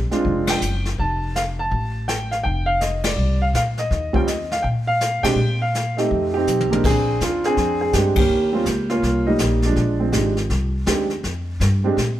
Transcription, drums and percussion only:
0.12 snare
0.25 brush sweep, kick
0.47 snare, ride
0.62 hi-hat pedal
0.85 snare
0.98 brush sweep, kick
1.36 snare, hi-hat pedal
1.72 brush sweep, kick
2.08 snare, hi-hat pedal
2.32 snare
2.45 brush sweep, kick
2.81 snare, hi-hat pedal
3.04 snare, ride
3.18 brush sweep
3.54 snare, hi-hat pedal
3.78 snare
3.91 brush sweep, kick, snare
4.14 kick
4.28 snare, hi-hat pedal
4.51 snare
4.64 brush sweep, kick
5.01 snare, hi-hat pedal
5.24 snare, ride
5.38 brush sweep
5.75 snare, hi-hat pedal
5.98 snare
6.11 brush sweep, kick
6.47 hi-hat pedal, high tom
6.61 high tom
6.73 high tom
6.84 brush sweep, kick, snare, crash
7.21 kick, snare, hi-hat pedal
7.44 snare
7.57 brush sweep, kick, snare
7.93 kick, snare, hi-hat pedal
8.16 kick, ride
8.30 brush sweep
8.66 kick, snare, hi-hat pedal
8.90 snare
9.03 brush sweep, kick, snare
9.39 kick, snare, hi-hat pedal
9.62 snare
9.76 brush sweep, kick, snare
10.13 kick, snare, hi-hat pedal
10.37 snare
10.50 brush sweep, kick, snare
10.87 kick, snare, hi-hat pedal
11.10 snare
11.24 brush sweep, kick, snare
11.60 kick, snare, hi-hat pedal
11.97 brush sweep, kick, snare

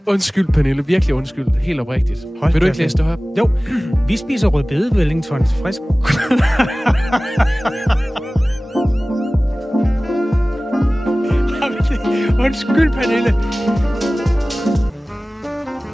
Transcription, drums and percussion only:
0.49 kick
0.73 open hi-hat
0.98 kick
1.23 open hi-hat
1.47 kick
1.72 open hi-hat
1.96 kick
2.21 open hi-hat
2.46 kick
2.70 open hi-hat
2.95 kick
3.19 open hi-hat
3.44 kick
3.69 open hi-hat
3.93 kick
4.18 open hi-hat
4.42 kick
4.67 open hi-hat
4.91 kick
5.16 open hi-hat
5.41 kick
5.65 open hi-hat
5.90 kick
6.15 open hi-hat
6.39 kick
6.64 open hi-hat
6.88 kick
7.13 open hi-hat
7.37 kick
7.62 open hi-hat
7.87 kick
8.11 open hi-hat
8.35 kick, cabasa
8.60 open hi-hat, cabasa
8.75 cabasa
8.84 kick, cabasa
9.09 open hi-hat, cabasa
9.24 cabasa
9.34 kick, cabasa
9.49 cabasa
9.58 open hi-hat, cabasa
9.73 cabasa
9.83 kick, cabasa
10.08 open hi-hat, cabasa
10.23 cabasa
10.32 kick, cabasa
10.56 open hi-hat, cabasa
10.72 cabasa
10.81 kick, cabasa
11.06 open hi-hat, cabasa
11.21 cabasa
11.31 kick, cabasa
11.45 cabasa
11.55 open hi-hat, cabasa
11.70 cabasa
11.80 kick, cabasa
12.04 open hi-hat, cabasa
12.20 cabasa
12.29 kick, cabasa
12.53 open hi-hat, cabasa
12.69 cabasa
12.78 kick, cabasa
13.03 open hi-hat, cabasa
13.17 cabasa
13.27 kick, cabasa
13.42 cabasa
13.52 open hi-hat, cabasa
13.67 cabasa
13.76 kick, cabasa
14.01 open hi-hat, cabasa
14.17 cabasa
14.26 kick, cabasa
14.40 cabasa
14.50 open hi-hat, cabasa
14.66 cabasa
14.75 kick, cabasa

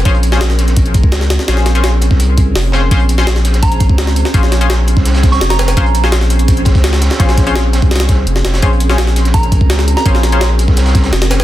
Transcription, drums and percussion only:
0.05 kick, closed hi-hat
0.15 closed hi-hat
0.23 closed hi-hat
0.32 snare
0.41 snare, closed hi-hat
0.50 snare, closed hi-hat
0.58 snare, closed hi-hat
0.68 snare, closed hi-hat
0.76 kick, closed hi-hat
0.86 closed hi-hat
0.94 kick, closed hi-hat
1.03 kick
1.12 snare, closed hi-hat
1.21 snare, closed hi-hat
1.30 snare, closed hi-hat
1.39 snare
1.48 snare, closed hi-hat
1.57 snare
1.66 snare, closed hi-hat
1.75 closed hi-hat
1.84 snare, closed hi-hat
2.01 closed hi-hat
2.11 kick, snare
2.20 closed hi-hat
2.37 kick, closed hi-hat
2.56 snare, closed hi-hat, open hi-hat
2.72 snare, closed hi-hat
2.91 kick, closed hi-hat
2.99 closed hi-hat
3.09 closed hi-hat
3.18 snare
3.27 snare, closed hi-hat
3.36 snare, closed hi-hat
3.45 snare, closed hi-hat
3.54 snare, closed hi-hat
3.63 kick, closed hi-hat
3.72 closed hi-hat
3.80 kick, closed hi-hat
3.89 kick
3.98 snare, closed hi-hat
4.07 snare, closed hi-hat
4.16 closed hi-hat
4.25 snare
4.34 kick, closed hi-hat
4.43 snare
4.52 snare, closed hi-hat
4.61 closed hi-hat
4.70 snare, closed hi-hat
4.87 closed hi-hat
4.97 kick, snare
5.05 snare, closed hi-hat
5.14 snare, closed hi-hat
5.23 kick, snare, closed hi-hat
5.33 snare, closed hi-hat
5.41 snare, closed hi-hat
5.50 snare, closed hi-hat
5.59 snare, closed hi-hat
5.68 snare, closed hi-hat
5.77 kick, closed hi-hat
5.86 closed hi-hat
5.95 closed hi-hat
6.04 snare
6.12 snare, closed hi-hat
6.21 snare, closed hi-hat
6.30 closed hi-hat
6.39 closed hi-hat
6.48 kick, closed hi-hat
6.57 closed hi-hat
6.65 kick, snare, closed hi-hat
6.75 kick, snare, closed hi-hat
6.84 snare, closed hi-hat
6.93 snare, closed hi-hat
7.01 snare, closed hi-hat
7.10 snare, closed hi-hat
7.19 kick, snare, closed hi-hat
7.29 snare, closed hi-hat
7.37 kick, snare, closed hi-hat
7.47 closed hi-hat
7.55 snare, closed hi-hat
7.73 snare, closed hi-hat
7.82 kick, closed hi-hat
7.91 snare, closed hi-hat
7.96 snare, closed hi-hat
8.00 snare, closed hi-hat
8.09 kick, snare, closed hi-hat
8.27 closed hi-hat
8.36 snare
8.44 snare, closed hi-hat
8.53 snare, closed hi-hat
8.62 kick, closed hi-hat
8.73 closed hi-hat
8.80 closed hi-hat
8.90 snare
8.98 snare, closed hi-hat
9.07 snare, closed hi-hat
9.16 snare, closed hi-hat
9.25 snare, closed hi-hat
9.34 kick, closed hi-hat
9.43 closed hi-hat
9.52 kick, closed hi-hat
9.61 kick
9.70 snare, closed hi-hat
9.79 snare, closed hi-hat
9.88 closed hi-hat
9.97 snare
10.06 kick, closed hi-hat
10.15 snare
10.23 snare, closed hi-hat
10.32 closed hi-hat
10.41 snare, closed hi-hat
10.59 closed hi-hat
10.68 kick, snare
10.77 snare, closed hi-hat
10.86 snare, closed hi-hat
10.94 kick, snare, closed hi-hat
11.03 snare, closed hi-hat
11.13 snare, closed hi-hat
11.22 snare, closed hi-hat
11.30 snare, closed hi-hat
11.40 snare, closed hi-hat

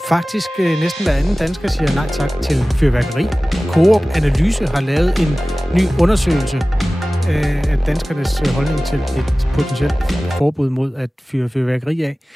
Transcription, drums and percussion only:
1.06 kick, closed hi-hat, crash
1.38 closed hi-hat
1.47 closed hi-hat
1.68 kick, closed hi-hat, low woodblock
1.79 low woodblock
1.88 snare, closed hi-hat
2.09 closed hi-hat
2.20 closed hi-hat
2.29 closed hi-hat
2.50 open hi-hat
2.70 kick, closed hi-hat
3.02 snare, closed hi-hat
3.12 closed hi-hat
3.32 kick, closed hi-hat, low woodblock
3.43 low woodblock
3.53 snare, closed hi-hat
3.73 closed hi-hat, low woodblock
3.84 closed hi-hat
3.94 closed hi-hat
4.14 kick, open hi-hat, low woodblock
4.35 kick, closed hi-hat
4.67 closed hi-hat
4.76 closed hi-hat
4.96 kick, closed hi-hat, low woodblock
5.08 low woodblock
5.17 snare, closed hi-hat
5.38 closed hi-hat
5.49 closed hi-hat
5.58 closed hi-hat
5.79 open hi-hat
5.99 kick, closed hi-hat
6.31 snare, closed hi-hat
6.40 closed hi-hat
6.61 kick, closed hi-hat, low woodblock
6.72 low woodblock
6.81 snare, closed hi-hat
7.02 closed hi-hat, low woodblock
7.13 closed hi-hat
7.22 closed hi-hat
7.43 kick, open hi-hat, low woodblock
7.64 kick, closed hi-hat
7.95 closed hi-hat
8.05 closed hi-hat
8.25 kick, closed hi-hat, low woodblock
8.37 low woodblock
8.46 snare, closed hi-hat
8.66 closed hi-hat
8.78 closed hi-hat
8.87 closed hi-hat
9.07 open hi-hat
9.28 kick, closed hi-hat
9.60 snare, closed hi-hat
9.69 closed hi-hat
9.90 kick, closed hi-hat, low woodblock
10.01 low woodblock
10.10 snare, closed hi-hat
10.31 closed hi-hat, low woodblock

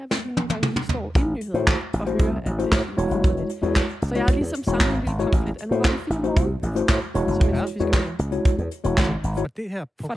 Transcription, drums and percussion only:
0.11 snare
0.37 high tom
0.50 high tom
0.63 mid tom
0.76 mid tom
0.89 floor tom
1.15 kick, closed hi-hat
1.41 closed hi-hat
1.54 closed hi-hat
1.67 kick, snare, clap
1.93 closed hi-hat
2.06 closed hi-hat
2.19 kick, closed hi-hat
2.46 closed hi-hat
2.59 closed hi-hat
2.72 kick, snare, clap
2.98 closed hi-hat
3.11 closed hi-hat
3.24 kick, closed hi-hat
3.37 closed hi-hat
3.49 closed hi-hat
3.63 closed hi-hat
3.76 kick, snare, clap
3.89 closed hi-hat
4.02 closed hi-hat
4.15 closed hi-hat
4.28 kick, closed hi-hat
4.54 closed hi-hat
4.67 closed hi-hat
4.80 kick, snare, clap
4.94 closed hi-hat
5.07 closed hi-hat
5.19 closed hi-hat
5.33 kick, closed hi-hat
5.46 closed hi-hat
5.58 closed hi-hat
5.72 closed hi-hat
5.85 kick, snare, clap
5.98 closed hi-hat
6.11 closed hi-hat
6.24 closed hi-hat
6.36 kick, closed hi-hat
6.63 closed hi-hat
6.76 closed hi-hat
6.89 kick, snare, clap
7.02 closed hi-hat
7.15 closed hi-hat
7.28 closed hi-hat
7.41 kick, closed hi-hat
7.66 closed hi-hat
7.80 closed hi-hat
7.93 kick, snare, clap
8.06 closed hi-hat
8.19 closed hi-hat
8.32 closed hi-hat
8.45 kick, closed hi-hat
8.58 closed hi-hat
8.71 closed hi-hat
8.84 closed hi-hat
8.98 kick, snare, clap
9.24 closed hi-hat
9.37 closed hi-hat

